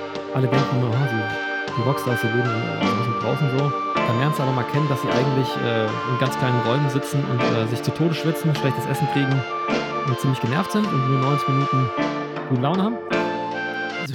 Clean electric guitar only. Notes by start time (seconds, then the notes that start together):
0.52 G2 G3 A#3 D4
2.81 G2 G3 A#3 D4
3.95 D3 F3 A3 D4
5.08 D3 F3 A3 D4
7.39 D3 F3 A3 D4
9.68 D3 F3 A3 D4
11.97 D3 F3 A3 D4
13.10 A#2 F3 A3 D4